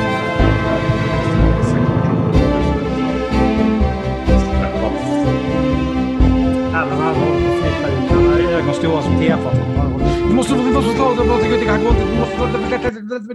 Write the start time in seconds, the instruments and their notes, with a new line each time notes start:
Already playing: french horn section A3 A4, string section A3 E4 C5 A5, trumpet C5
0.06 timpani A2, cello section G3, violin section G4 G5, flute G5
0.12 timpani A2, taiko rim
0.21 timpani A2, cello section F3, flute F5, violin section F5
0.25 timpani A2, violin section F4
0.35 timpani A2, cello section E3, flute E5, violin section E5
0.39 double bass section A1, tuba A1, timpani A2, viola section A3 C4, violin section E4, taiko
0.51 timpani A2
0.59 timpani A2
0.64 double bass section A1, tuba A1, timpani A2, viola section A3 C4
0.74 timpani A2
0.82 timpani A2
0.89 double bass section A1, tuba A1, timpani A2, viola section E3, taiko mid
0.96 timpani A2
1.05 timpani A2
1.11 double bass section A1, tuba A1, timpani A2, taiko rim
1.18 timpani A2
1.27 timpani A2
1.34 double bass section A1, tuba A1, timpani A2, taiko
1.43 timpani A2
1.50 timpani A2
1.58 timpani A2
1.63 timpani A2, viola section B3, taiko mid
1.73 timpani A2
1.80 timpani A2
1.87 tuba A1, double bass section A1, timpani A2, viola section C4, taiko mid
1.96 timpani A2
2.04 timpani A2
2.11 timpani A2
2.18 timpani A2
2.26 timpani A2
2.34 tuba C2, double bass section C2, string section C4 E4 C5 G5, cello section D4, french horn section D4, violin section G4 C5 D5, viola section A4, taiko
2.60 double bass section C2, tuba C2, violin section D5 E5, taiko low
2.82 tuba C2, double bass section C2, french horn section C4, cello section C4, violin section C5 D5
3.07 tuba C2, double bass section C2, violin section D5 E5
3.30 double bass section C2, tuba C2, french horn section A3, cello section A3, violin section G4 A4 C5
3.56 tuba C2, double bass section C2, violin section D5 E5, taiko low
3.80 tuba C2, double bass section C2, french horn section G3, cello section G3, viola section G4, violin section G4 C5 D5, taiko low
4.03 double bass section C2, tuba C2, violin section D5 E5
4.27 double bass section C2, tuba C2, french horn section G3, cello section G3, viola section E4, violin section G4 C5, taiko
4.52 tuba C2, double bass section C2, violin section D5 E5, taiko low
4.74 tuba C2, double bass section C2, french horn section E4, cello section E4, viola section G4, violin section C5 D5 E5
4.90 french horn section D4, cello section D4, violin section D5
4.99 double bass section C2, tuba C2, violin section D5 E5
5.06 french horn section D4, cello section D4, violin section D5
5.23 tuba C2, double bass section C2, french horn section C4, cello section C4, violin section G4 C5, viola section A4
5.47 double bass section C2, tuba C2, violin section D5 E5, taiko low
5.70 tuba C2, double bass section C2, viola section G4, violin section C5 D5, taiko low
5.95 double bass section C2, tuba C2, violin section D5 E5
6.18 tuba F1, double bass section F2, string section C4 F4 A4 A5, cello section C4, violin section C4 A4 C5, french horn section C4, viola section A4, taiko
6.42 tuba F1, double bass section F2, violin section A4 F5, taiko low
6.64 tuba F1, double bass section F2, violin section F4 C5
6.90 tuba F1, double bass section F2, french horn section G4, cello section G4, violin section A4 F5 G5
7.14 tuba F1, double bass section F2, violin section C4 A4 F5, cello section F4, french horn section F4, viola section D5
7.37 tuba F1, double bass section F2, violin section A4 F5, taiko low
7.60 tuba F1, double bass section F2, cello section E4, french horn section E4, violin section F4 C5 E5, taiko low
7.77 cello section D4, french horn section D4, violin section D5
7.84 tuba F1, double bass section F2, violin section A4 F5
7.93 cello section C4, french horn section C4, violin section C5
8.07 tuba F1, double bass section F2, violin section C4 A4 F5, french horn section F4, cello section F4, viola section C5, taiko
8.30 tuba F1, double bass section F2, violin section A4 F5, taiko low
8.55 tuba F1, double bass section F2, cello section D4, french horn section D4, violin section F4 C5 D5
8.79 tuba F1, double bass section F2, violin section A4 F5
9.01 tuba F1, double bass section F2, violin section C4 A4 C5, cello section C4, viola section A4
9.05 french horn section C4
9.26 tuba F1, double bass section F2, violin section A4 F5, taiko high
9.51 tuba F1, double bass section F2, violin section F4 C5, taiko mid
9.75 tuba F1, double bass section F2, violin section A4 F5, taiko low
9.99 tuba D2, double bass section D2, string section D4 F4 A5, cello section F4, french horn section F4, violin section A4 F5, viola section A4, taiko
10.23 tuba D2, double bass section D2, violin section A4 F5, taiko low
10.47 double bass section D2, tuba D2, violin section A4 F5 A5, cello section A4, french horn section A4
10.71 tuba D2, double bass section D2, violin section A4 F5
10.81 cello section A#4, violin section A#5
10.85 french horn section A#4
10.94 double bass section D2, tuba D2, viola section G4, cello section A4, violin section A4 F5 A5, french horn section A4
11.18 tuba D2, double bass section D2, violin section A4 F5, taiko low
11.42 tuba D2, double bass section D2, viola section F4, violin section A4 F5, taiko low
11.66 tuba D2, double bass section D2, violin section A4 F5
11.89 tuba D2, double bass section D2, cello section G4, french horn section G4, violin section A4 F5 G5, viola section D5, taiko
12.13 tuba D2, double bass section D2, violin section A4 F5
12.36 tuba D2, double bass section D2, violin section A4 F5, viola section A#4
12.61 tuba D2, double bass section D2, violin section A4 F5
12.84 tuba D2, cello section F4, french horn section F4, violin section A4 F5, viola section A4